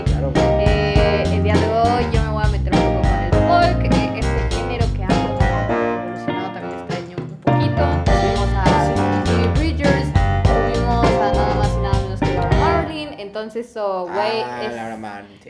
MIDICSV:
0, 0, Header, 1, 6, 480
1, 0, Start_track
1, 0, Tempo, 593472
1, 769, Time_signature, 4, 2, 24, 8
1, 11165, End_track
2, 0, Start_track
2, 0, Title_t, "Clean electric guitar"
2, 0, Program_c, 0, 27
2, 285, Note_on_c, 0, 63, 72
2, 295, Note_on_c, 0, 67, 77
2, 303, Note_on_c, 0, 70, 85
2, 393, Note_off_c, 0, 63, 0
2, 398, Note_off_c, 0, 67, 0
2, 402, Note_off_c, 0, 70, 0
2, 1245, Note_on_c, 0, 63, 74
2, 1254, Note_on_c, 0, 67, 85
2, 1261, Note_on_c, 0, 70, 87
2, 1353, Note_off_c, 0, 63, 0
2, 1357, Note_off_c, 0, 67, 0
2, 1361, Note_off_c, 0, 70, 0
2, 2202, Note_on_c, 0, 63, 84
2, 2209, Note_on_c, 0, 67, 98
2, 2217, Note_on_c, 0, 70, 95
2, 2311, Note_off_c, 0, 63, 0
2, 2315, Note_off_c, 0, 67, 0
2, 2319, Note_off_c, 0, 70, 0
2, 3159, Note_on_c, 0, 60, 86
2, 3167, Note_on_c, 0, 63, 73
2, 3173, Note_on_c, 0, 68, 82
2, 3270, Note_off_c, 0, 60, 0
2, 3274, Note_off_c, 0, 63, 0
2, 3277, Note_off_c, 0, 68, 0
2, 4118, Note_on_c, 0, 60, 80
2, 4126, Note_on_c, 0, 63, 87
2, 4134, Note_on_c, 0, 68, 96
2, 4229, Note_off_c, 0, 60, 0
2, 4233, Note_off_c, 0, 63, 0
2, 4237, Note_off_c, 0, 68, 0
2, 5079, Note_on_c, 0, 62, 75
2, 5089, Note_on_c, 0, 65, 84
2, 5095, Note_on_c, 0, 70, 78
2, 5189, Note_off_c, 0, 62, 0
2, 5194, Note_off_c, 0, 65, 0
2, 5198, Note_off_c, 0, 70, 0
2, 6042, Note_on_c, 0, 62, 84
2, 6049, Note_on_c, 0, 65, 81
2, 6057, Note_on_c, 0, 70, 91
2, 6151, Note_off_c, 0, 62, 0
2, 6154, Note_off_c, 0, 65, 0
2, 6158, Note_off_c, 0, 70, 0
2, 7001, Note_on_c, 0, 62, 81
2, 7012, Note_on_c, 0, 67, 93
2, 7019, Note_on_c, 0, 70, 91
2, 7110, Note_off_c, 0, 62, 0
2, 7115, Note_off_c, 0, 67, 0
2, 7119, Note_off_c, 0, 70, 0
2, 7961, Note_on_c, 0, 62, 88
2, 7970, Note_on_c, 0, 67, 90
2, 7977, Note_on_c, 0, 70, 83
2, 8069, Note_off_c, 0, 62, 0
2, 8074, Note_off_c, 0, 67, 0
2, 8077, Note_off_c, 0, 70, 0
2, 8920, Note_on_c, 0, 62, 90
2, 8928, Note_on_c, 0, 67, 94
2, 8937, Note_on_c, 0, 70, 91
2, 9028, Note_off_c, 0, 62, 0
2, 9033, Note_off_c, 0, 67, 0
2, 9037, Note_off_c, 0, 70, 0
2, 9882, Note_on_c, 0, 62, 80
2, 9888, Note_on_c, 0, 67, 82
2, 9896, Note_on_c, 0, 70, 89
2, 9989, Note_off_c, 0, 62, 0
2, 9993, Note_off_c, 0, 67, 0
2, 9996, Note_off_c, 0, 70, 0
2, 10118, Note_on_c, 0, 63, 81
2, 10123, Note_on_c, 0, 67, 87
2, 10130, Note_on_c, 0, 70, 92
2, 10266, Note_off_c, 0, 63, 0
2, 10268, Note_off_c, 0, 67, 0
2, 10272, Note_off_c, 0, 70, 0
2, 11165, End_track
3, 0, Start_track
3, 0, Title_t, "Upright piano"
3, 0, Program_c, 1, 0
3, 292, Note_on_c, 1, 58, 79
3, 292, Note_on_c, 1, 63, 77
3, 293, Note_on_c, 1, 67, 80
3, 293, Note_on_c, 1, 75, 94
3, 655, Note_off_c, 1, 58, 0
3, 655, Note_off_c, 1, 63, 0
3, 656, Note_off_c, 1, 67, 0
3, 656, Note_off_c, 1, 75, 0
3, 768, Note_on_c, 1, 67, 77
3, 768, Note_on_c, 1, 75, 83
3, 770, Note_on_c, 1, 51, 67
3, 770, Note_on_c, 1, 58, 74
3, 772, Note_on_c, 1, 63, 71
3, 1457, Note_off_c, 1, 51, 0
3, 1498, Note_off_c, 1, 67, 0
3, 1498, Note_off_c, 1, 75, 0
3, 1499, Note_off_c, 1, 58, 0
3, 1500, Note_off_c, 1, 63, 0
3, 2207, Note_on_c, 1, 58, 83
3, 2207, Note_on_c, 1, 63, 81
3, 2207, Note_on_c, 1, 67, 79
3, 2207, Note_on_c, 1, 75, 90
3, 2572, Note_off_c, 1, 58, 0
3, 2572, Note_off_c, 1, 75, 0
3, 2573, Note_off_c, 1, 63, 0
3, 2573, Note_off_c, 1, 67, 0
3, 2685, Note_on_c, 1, 75, 90
3, 2686, Note_on_c, 1, 60, 80
3, 2687, Note_on_c, 1, 44, 68
3, 2687, Note_on_c, 1, 63, 77
3, 2687, Note_on_c, 1, 68, 75
3, 3376, Note_off_c, 1, 44, 0
3, 3416, Note_off_c, 1, 75, 0
3, 3417, Note_off_c, 1, 60, 0
3, 3417, Note_off_c, 1, 63, 0
3, 3417, Note_off_c, 1, 68, 0
3, 4124, Note_on_c, 1, 77, 66
3, 4134, Note_on_c, 1, 68, 55
3, 4240, Note_off_c, 1, 77, 0
3, 4241, Note_on_c, 1, 80, 63
3, 4243, Note_on_c, 1, 72, 54
3, 4245, Note_off_c, 1, 68, 0
3, 4472, Note_off_c, 1, 80, 0
3, 4474, Note_off_c, 1, 72, 0
3, 4477, Note_on_c, 1, 84, 65
3, 4486, Note_on_c, 1, 75, 52
3, 4601, Note_on_c, 1, 65, 74
3, 4602, Note_on_c, 1, 58, 77
3, 4603, Note_on_c, 1, 46, 65
3, 4604, Note_on_c, 1, 62, 67
3, 4605, Note_on_c, 1, 74, 81
3, 4711, Note_off_c, 1, 84, 0
3, 4715, Note_off_c, 1, 75, 0
3, 5293, Note_off_c, 1, 46, 0
3, 5334, Note_off_c, 1, 65, 0
3, 5335, Note_off_c, 1, 58, 0
3, 5335, Note_off_c, 1, 62, 0
3, 5336, Note_off_c, 1, 74, 0
3, 6041, Note_on_c, 1, 65, 74
3, 6043, Note_on_c, 1, 74, 93
3, 6044, Note_on_c, 1, 62, 81
3, 6045, Note_on_c, 1, 82, 68
3, 6046, Note_on_c, 1, 58, 85
3, 6269, Note_off_c, 1, 82, 0
3, 6284, Note_on_c, 1, 77, 59
3, 6409, Note_off_c, 1, 65, 0
3, 6410, Note_off_c, 1, 62, 0
3, 6410, Note_off_c, 1, 74, 0
3, 6411, Note_off_c, 1, 58, 0
3, 6509, Note_off_c, 1, 77, 0
3, 6528, Note_on_c, 1, 62, 74
3, 6529, Note_on_c, 1, 43, 74
3, 6530, Note_on_c, 1, 58, 86
3, 6531, Note_on_c, 1, 67, 73
3, 6533, Note_on_c, 1, 74, 94
3, 6892, Note_off_c, 1, 62, 0
3, 6893, Note_off_c, 1, 58, 0
3, 6894, Note_off_c, 1, 67, 0
3, 6895, Note_off_c, 1, 74, 0
3, 7003, Note_on_c, 1, 57, 71
3, 7003, Note_on_c, 1, 67, 85
3, 7005, Note_on_c, 1, 62, 75
3, 7007, Note_on_c, 1, 74, 100
3, 7057, Note_off_c, 1, 57, 0
3, 7058, Note_on_c, 1, 58, 76
3, 7215, Note_off_c, 1, 43, 0
3, 7734, Note_off_c, 1, 67, 0
3, 7735, Note_off_c, 1, 62, 0
3, 7736, Note_off_c, 1, 74, 0
3, 7761, Note_off_c, 1, 58, 0
3, 8446, Note_on_c, 1, 58, 77
3, 8449, Note_on_c, 1, 43, 69
3, 8449, Note_on_c, 1, 62, 74
3, 8449, Note_on_c, 1, 67, 73
3, 8449, Note_on_c, 1, 72, 68
3, 8500, Note_off_c, 1, 72, 0
3, 8501, Note_on_c, 1, 74, 94
3, 8810, Note_off_c, 1, 58, 0
3, 8812, Note_off_c, 1, 62, 0
3, 8812, Note_off_c, 1, 67, 0
3, 8838, Note_off_c, 1, 74, 0
3, 8923, Note_on_c, 1, 67, 81
3, 8924, Note_on_c, 1, 57, 67
3, 8926, Note_on_c, 1, 62, 80
3, 8926, Note_on_c, 1, 72, 104
3, 8977, Note_off_c, 1, 57, 0
3, 8978, Note_on_c, 1, 58, 89
3, 9135, Note_off_c, 1, 43, 0
3, 9654, Note_off_c, 1, 67, 0
3, 9655, Note_off_c, 1, 62, 0
3, 9655, Note_off_c, 1, 72, 0
3, 9681, Note_off_c, 1, 58, 0
3, 9885, Note_on_c, 1, 82, 75
3, 10006, Note_on_c, 1, 79, 60
3, 10010, Note_on_c, 1, 70, 51
3, 10108, Note_off_c, 1, 82, 0
3, 10117, Note_on_c, 1, 63, 65
3, 10118, Note_on_c, 1, 67, 70
3, 10119, Note_on_c, 1, 39, 69
3, 10119, Note_on_c, 1, 58, 66
3, 10120, Note_off_c, 1, 79, 0
3, 10122, Note_off_c, 1, 70, 0
3, 10122, Note_on_c, 1, 75, 75
3, 10344, Note_off_c, 1, 63, 0
3, 10345, Note_off_c, 1, 39, 0
3, 10345, Note_off_c, 1, 58, 0
3, 10345, Note_off_c, 1, 67, 0
3, 10347, Note_off_c, 1, 75, 0
3, 11165, End_track
4, 0, Start_track
4, 0, Title_t, "Baritone saxophone"
4, 0, Program_c, 2, 67
4, 531, Note_on_c, 2, 43, 83
4, 722, Note_off_c, 2, 43, 0
4, 771, Note_on_c, 2, 39, 89
4, 962, Note_off_c, 2, 39, 0
4, 1492, Note_on_c, 2, 39, 72
4, 1683, Note_off_c, 2, 39, 0
4, 2450, Note_on_c, 2, 43, 77
4, 2642, Note_off_c, 2, 43, 0
4, 2687, Note_on_c, 2, 44, 78
4, 2879, Note_off_c, 2, 44, 0
4, 3402, Note_on_c, 2, 39, 74
4, 3596, Note_off_c, 2, 39, 0
4, 3643, Note_on_c, 2, 41, 80
4, 3837, Note_off_c, 2, 41, 0
4, 4367, Note_on_c, 2, 43, 86
4, 4560, Note_off_c, 2, 43, 0
4, 4604, Note_on_c, 2, 46, 84
4, 4797, Note_off_c, 2, 46, 0
4, 5329, Note_on_c, 2, 41, 68
4, 5521, Note_off_c, 2, 41, 0
4, 6289, Note_on_c, 2, 41, 76
4, 6481, Note_off_c, 2, 41, 0
4, 6528, Note_on_c, 2, 43, 80
4, 6720, Note_off_c, 2, 43, 0
4, 7249, Note_on_c, 2, 38, 83
4, 7440, Note_off_c, 2, 38, 0
4, 7491, Note_on_c, 2, 41, 89
4, 7681, Note_off_c, 2, 41, 0
4, 8207, Note_on_c, 2, 43, 89
4, 8398, Note_off_c, 2, 43, 0
4, 8452, Note_on_c, 2, 43, 84
4, 8641, Note_off_c, 2, 43, 0
4, 9170, Note_on_c, 2, 38, 72
4, 9360, Note_off_c, 2, 38, 0
4, 10129, Note_on_c, 2, 43, 87
4, 10351, Note_off_c, 2, 43, 0
4, 11165, End_track
5, 0, Start_track
5, 0, Title_t, "Fingered electric bass"
5, 0, Program_c, 3, 33
5, 51, Note_on_c, 3, 38, 97
5, 239, Note_off_c, 3, 38, 0
5, 290, Note_on_c, 3, 36, 85
5, 478, Note_off_c, 3, 36, 0
5, 535, Note_on_c, 3, 38, 88
5, 721, Note_off_c, 3, 38, 0
5, 772, Note_on_c, 3, 39, 104
5, 959, Note_off_c, 3, 39, 0
5, 1005, Note_on_c, 3, 41, 96
5, 1289, Note_off_c, 3, 41, 0
5, 1485, Note_on_c, 3, 43, 72
5, 1581, Note_off_c, 3, 43, 0
5, 1606, Note_on_c, 3, 39, 84
5, 1702, Note_off_c, 3, 39, 0
5, 1732, Note_on_c, 3, 38, 97
5, 1919, Note_off_c, 3, 38, 0
5, 1970, Note_on_c, 3, 36, 88
5, 2158, Note_off_c, 3, 36, 0
5, 2205, Note_on_c, 3, 34, 85
5, 2396, Note_off_c, 3, 34, 0
5, 2456, Note_on_c, 3, 31, 91
5, 2642, Note_off_c, 3, 31, 0
5, 2689, Note_on_c, 3, 32, 122
5, 2928, Note_off_c, 3, 32, 0
5, 2928, Note_on_c, 3, 34, 86
5, 3211, Note_off_c, 3, 34, 0
5, 3405, Note_on_c, 3, 36, 79
5, 3501, Note_off_c, 3, 36, 0
5, 3527, Note_on_c, 3, 34, 96
5, 3622, Note_off_c, 3, 34, 0
5, 3648, Note_on_c, 3, 32, 84
5, 3837, Note_off_c, 3, 32, 0
5, 3884, Note_on_c, 3, 31, 94
5, 4075, Note_off_c, 3, 31, 0
5, 4132, Note_on_c, 3, 32, 86
5, 4319, Note_off_c, 3, 32, 0
5, 4370, Note_on_c, 3, 33, 82
5, 4558, Note_off_c, 3, 33, 0
5, 6526, Note_on_c, 3, 31, 107
5, 6715, Note_off_c, 3, 31, 0
5, 6761, Note_on_c, 3, 34, 91
5, 6952, Note_off_c, 3, 34, 0
5, 6998, Note_on_c, 3, 38, 94
5, 7190, Note_off_c, 3, 38, 0
5, 7239, Note_on_c, 3, 43, 102
5, 7430, Note_off_c, 3, 43, 0
5, 7480, Note_on_c, 3, 41, 97
5, 7671, Note_off_c, 3, 41, 0
5, 7726, Note_on_c, 3, 39, 93
5, 7915, Note_off_c, 3, 39, 0
5, 7971, Note_on_c, 3, 38, 78
5, 8158, Note_off_c, 3, 38, 0
5, 8211, Note_on_c, 3, 30, 87
5, 8398, Note_off_c, 3, 30, 0
5, 8448, Note_on_c, 3, 31, 99
5, 8636, Note_off_c, 3, 31, 0
5, 8690, Note_on_c, 3, 34, 91
5, 8971, Note_off_c, 3, 34, 0
5, 9163, Note_on_c, 3, 36, 94
5, 9258, Note_off_c, 3, 36, 0
5, 9286, Note_on_c, 3, 34, 86
5, 9569, Note_off_c, 3, 34, 0
5, 9644, Note_on_c, 3, 32, 93
5, 9833, Note_off_c, 3, 32, 0
5, 9891, Note_on_c, 3, 31, 86
5, 10077, Note_off_c, 3, 31, 0
5, 10126, Note_on_c, 3, 39, 95
5, 10349, Note_off_c, 3, 39, 0
5, 11165, End_track
6, 0, Start_track
6, 0, Title_t, "Drums"
6, 52, Note_on_c, 9, 36, 72
6, 53, Note_on_c, 9, 42, 76
6, 133, Note_off_c, 9, 36, 0
6, 134, Note_off_c, 9, 42, 0
6, 285, Note_on_c, 9, 42, 76
6, 298, Note_on_c, 9, 38, 115
6, 365, Note_off_c, 9, 42, 0
6, 379, Note_off_c, 9, 38, 0
6, 534, Note_on_c, 9, 42, 78
6, 537, Note_on_c, 9, 36, 105
6, 615, Note_off_c, 9, 42, 0
6, 618, Note_off_c, 9, 36, 0
6, 772, Note_on_c, 9, 42, 77
6, 773, Note_on_c, 9, 36, 110
6, 853, Note_off_c, 9, 42, 0
6, 854, Note_off_c, 9, 36, 0
6, 1009, Note_on_c, 9, 42, 83
6, 1016, Note_on_c, 9, 38, 35
6, 1090, Note_off_c, 9, 42, 0
6, 1097, Note_off_c, 9, 38, 0
6, 1249, Note_on_c, 9, 42, 81
6, 1255, Note_on_c, 9, 38, 102
6, 1330, Note_off_c, 9, 42, 0
6, 1336, Note_off_c, 9, 38, 0
6, 1494, Note_on_c, 9, 42, 63
6, 1575, Note_off_c, 9, 42, 0
6, 1618, Note_on_c, 9, 38, 34
6, 1699, Note_off_c, 9, 38, 0
6, 1731, Note_on_c, 9, 42, 87
6, 1732, Note_on_c, 9, 36, 78
6, 1812, Note_off_c, 9, 42, 0
6, 1813, Note_off_c, 9, 36, 0
6, 1971, Note_on_c, 9, 36, 70
6, 1973, Note_on_c, 9, 42, 74
6, 2052, Note_off_c, 9, 36, 0
6, 2054, Note_off_c, 9, 42, 0
6, 2207, Note_on_c, 9, 42, 76
6, 2221, Note_on_c, 9, 38, 126
6, 2288, Note_off_c, 9, 42, 0
6, 2302, Note_off_c, 9, 38, 0
6, 2455, Note_on_c, 9, 36, 100
6, 2457, Note_on_c, 9, 42, 75
6, 2536, Note_off_c, 9, 36, 0
6, 2538, Note_off_c, 9, 42, 0
6, 2691, Note_on_c, 9, 36, 117
6, 2691, Note_on_c, 9, 42, 75
6, 2771, Note_off_c, 9, 36, 0
6, 2772, Note_off_c, 9, 42, 0
6, 2927, Note_on_c, 9, 42, 81
6, 2934, Note_on_c, 9, 38, 37
6, 3008, Note_off_c, 9, 42, 0
6, 3014, Note_off_c, 9, 38, 0
6, 3168, Note_on_c, 9, 42, 90
6, 3174, Note_on_c, 9, 38, 100
6, 3248, Note_off_c, 9, 42, 0
6, 3255, Note_off_c, 9, 38, 0
6, 3410, Note_on_c, 9, 42, 62
6, 3491, Note_off_c, 9, 42, 0
6, 3532, Note_on_c, 9, 38, 35
6, 3613, Note_off_c, 9, 38, 0
6, 3646, Note_on_c, 9, 42, 100
6, 3727, Note_off_c, 9, 42, 0
6, 3887, Note_on_c, 9, 36, 70
6, 3888, Note_on_c, 9, 42, 80
6, 3968, Note_off_c, 9, 36, 0
6, 3969, Note_off_c, 9, 42, 0
6, 4123, Note_on_c, 9, 42, 81
6, 4137, Note_on_c, 9, 38, 119
6, 4204, Note_off_c, 9, 42, 0
6, 4217, Note_off_c, 9, 38, 0
6, 4371, Note_on_c, 9, 36, 107
6, 4371, Note_on_c, 9, 42, 70
6, 4452, Note_off_c, 9, 36, 0
6, 4452, Note_off_c, 9, 42, 0
6, 5575, Note_on_c, 9, 38, 57
6, 5656, Note_off_c, 9, 38, 0
6, 5805, Note_on_c, 9, 48, 65
6, 5886, Note_off_c, 9, 48, 0
6, 6044, Note_on_c, 9, 47, 94
6, 6125, Note_off_c, 9, 47, 0
6, 6165, Note_on_c, 9, 45, 68
6, 6246, Note_off_c, 9, 45, 0
6, 6284, Note_on_c, 9, 43, 92
6, 6365, Note_off_c, 9, 43, 0
6, 6403, Note_on_c, 9, 43, 75
6, 6484, Note_off_c, 9, 43, 0
6, 6520, Note_on_c, 9, 49, 96
6, 6526, Note_on_c, 9, 36, 114
6, 6601, Note_off_c, 9, 49, 0
6, 6607, Note_off_c, 9, 36, 0
6, 6758, Note_on_c, 9, 42, 82
6, 6839, Note_off_c, 9, 42, 0
6, 7000, Note_on_c, 9, 42, 98
6, 7007, Note_on_c, 9, 38, 110
6, 7081, Note_off_c, 9, 42, 0
6, 7087, Note_off_c, 9, 38, 0
6, 7248, Note_on_c, 9, 42, 65
6, 7328, Note_off_c, 9, 42, 0
6, 7368, Note_on_c, 9, 38, 35
6, 7449, Note_off_c, 9, 38, 0
6, 7485, Note_on_c, 9, 42, 93
6, 7565, Note_off_c, 9, 42, 0
6, 7726, Note_on_c, 9, 42, 78
6, 7727, Note_on_c, 9, 36, 68
6, 7806, Note_off_c, 9, 42, 0
6, 7808, Note_off_c, 9, 36, 0
6, 7958, Note_on_c, 9, 42, 77
6, 7972, Note_on_c, 9, 38, 127
6, 8039, Note_off_c, 9, 42, 0
6, 8053, Note_off_c, 9, 38, 0
6, 8212, Note_on_c, 9, 42, 74
6, 8214, Note_on_c, 9, 36, 106
6, 8292, Note_off_c, 9, 42, 0
6, 8295, Note_off_c, 9, 36, 0
6, 8449, Note_on_c, 9, 42, 84
6, 8451, Note_on_c, 9, 36, 120
6, 8530, Note_off_c, 9, 42, 0
6, 8532, Note_off_c, 9, 36, 0
6, 8688, Note_on_c, 9, 42, 78
6, 8769, Note_off_c, 9, 42, 0
6, 8812, Note_on_c, 9, 38, 36
6, 8893, Note_off_c, 9, 38, 0
6, 8929, Note_on_c, 9, 42, 92
6, 8935, Note_on_c, 9, 38, 108
6, 9009, Note_off_c, 9, 42, 0
6, 9016, Note_off_c, 9, 38, 0
6, 9171, Note_on_c, 9, 42, 57
6, 9252, Note_off_c, 9, 42, 0
6, 9292, Note_on_c, 9, 38, 36
6, 9373, Note_off_c, 9, 38, 0
6, 9409, Note_on_c, 9, 36, 73
6, 9409, Note_on_c, 9, 42, 87
6, 9490, Note_off_c, 9, 36, 0
6, 9490, Note_off_c, 9, 42, 0
6, 9648, Note_on_c, 9, 36, 78
6, 9650, Note_on_c, 9, 42, 83
6, 9729, Note_off_c, 9, 36, 0
6, 9731, Note_off_c, 9, 42, 0
6, 9894, Note_on_c, 9, 38, 62
6, 9975, Note_off_c, 9, 38, 0
6, 10005, Note_on_c, 9, 48, 56
6, 10086, Note_off_c, 9, 48, 0
6, 10125, Note_on_c, 9, 49, 81
6, 10126, Note_on_c, 9, 36, 103
6, 10206, Note_off_c, 9, 49, 0
6, 10207, Note_off_c, 9, 36, 0
6, 11165, End_track
0, 0, End_of_file